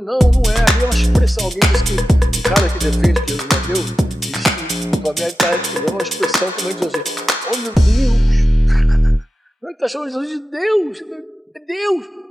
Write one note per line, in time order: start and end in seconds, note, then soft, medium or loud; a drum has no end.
0.21 0.50 D#1 loud
0.21 kick loud
0.21 closed hi-hat medium
0.21 shaker soft
0.33 closed hi-hat soft
0.33 shaker soft
0.44 open hi-hat loud
0.44 shaker medium
0.56 0.64 D#1 medium
0.56 clap soft
0.56 closed hi-hat soft
0.56 shaker soft
0.68 kick loud
0.68 clap loud
0.68 closed hi-hat medium
0.68 shaker soft
0.80 closed hi-hat soft
0.80 shaker soft
0.91 1.21 A#1 medium
0.91 open hi-hat loud
0.91 shaker medium
1.04 closed hi-hat soft
1.04 shaker soft
1.15 kick loud
1.15 closed hi-hat medium
1.15 shaker soft
1.27 closed hi-hat soft
1.27 shaker soft
1.39 1.47 D#1 medium
1.39 open hi-hat loud
1.39 shaker medium
1.51 closed hi-hat soft
1.51 shaker soft
1.62 kick loud
1.62 clap loud
1.62 closed hi-hat medium
1.62 shaker soft
1.74 2.04 D#1 medium
1.74 cross-stick medium
1.74 closed hi-hat soft
1.74 shaker soft
1.86 open hi-hat loud
1.86 shaker medium
1.98 cross-stick medium
1.98 closed hi-hat soft
1.98 shaker soft
2.10 2.39 D#1 loud
2.10 kick loud
2.10 closed hi-hat medium
2.10 shaker soft
2.22 cross-stick medium
2.22 closed hi-hat soft
2.22 shaker soft
2.33 open hi-hat loud
2.33 shaker medium
2.45 2.53 D#1 medium
2.45 cross-stick medium
2.45 clap soft
2.45 closed hi-hat soft
2.45 shaker soft
2.57 kick loud
2.57 clap loud
2.57 closed hi-hat medium
2.57 shaker soft
2.69 closed hi-hat soft
2.69 shaker soft
2.81 3.10 A#1 medium
2.81 open hi-hat loud
2.81 shaker medium
2.93 closed hi-hat soft
2.93 shaker soft
3.04 kick loud
3.04 closed hi-hat medium
3.04 shaker soft
3.16 cross-stick medium
3.16 closed hi-hat soft
3.16 shaker soft
3.28 3.36 D#1 medium
3.28 open hi-hat loud
3.28 shaker medium
3.40 clap soft
3.40 closed hi-hat soft
3.40 shaker soft
3.51 kick loud
3.51 clap loud
3.51 closed hi-hat medium
3.51 shaker soft
3.64 3.93 D#1 medium
3.64 closed hi-hat soft
3.64 shaker soft
3.75 open hi-hat loud
3.75 shaker medium
3.87 closed hi-hat soft
3.87 shaker soft
3.99 4.28 D#1 loud
3.99 kick loud
3.99 closed hi-hat medium
3.99 shaker soft
4.11 closed hi-hat soft
4.11 shaker soft
4.22 open hi-hat loud
4.22 shaker medium
4.34 4.42 D#1 medium
4.34 clap soft
4.34 closed hi-hat soft
4.34 shaker soft
4.46 kick loud
4.46 clap loud
4.46 closed hi-hat medium
4.46 shaker soft
4.58 closed hi-hat soft
4.58 shaker soft
4.70 4.99 A#1 medium
4.70 open hi-hat loud
4.70 shaker medium
4.82 closed hi-hat soft
4.82 shaker soft
4.93 kick loud
4.93 closed hi-hat medium
4.93 shaker soft
5.05 closed hi-hat soft
5.05 shaker soft
5.17 5.25 D#1 medium
5.17 open hi-hat loud
5.17 shaker medium
5.29 closed hi-hat soft
5.29 shaker soft
5.40 kick loud
5.40 clap loud
5.40 closed hi-hat medium
5.40 shaker soft
5.52 5.82 D#1 medium
5.52 cross-stick medium
5.52 closed hi-hat soft
5.52 shaker soft
5.64 open hi-hat loud
5.64 shaker medium
5.76 cross-stick medium
5.76 closed hi-hat soft
5.76 shaker soft
5.88 6.17 D#1 loud
5.88 kick loud
5.88 closed hi-hat medium
5.88 shaker soft
6.00 cross-stick medium
6.00 closed hi-hat soft
6.00 shaker soft
6.11 open hi-hat loud
6.11 shaker medium
6.23 6.31 D#1 medium
6.23 cross-stick medium
6.23 clap soft
6.23 closed hi-hat soft
6.23 shaker soft
6.35 kick loud
6.35 clap loud
6.35 closed hi-hat medium
6.35 shaker soft
6.47 closed hi-hat soft
6.47 shaker soft
6.58 6.88 A#1 medium
6.58 open hi-hat loud
6.58 shaker medium
6.71 closed hi-hat soft
6.71 shaker soft
6.82 kick loud
6.82 closed hi-hat medium
6.82 shaker soft
6.94 cross-stick medium
6.94 closed hi-hat soft
6.94 shaker soft
7.06 7.35 A#1 medium
7.06 open hi-hat loud
7.06 shaker medium
7.18 clap soft
7.18 closed hi-hat soft
7.18 shaker soft
7.29 kick loud
7.29 clap loud
7.29 closed hi-hat medium
7.29 shaker soft
7.41 7.70 D#1 medium
7.41 closed hi-hat soft
7.41 shaker soft
7.53 open hi-hat loud
7.53 shaker medium
7.65 closed hi-hat soft
7.65 shaker soft
7.77 9.14 D#1 loud
7.77 kick loud
7.77 crash medium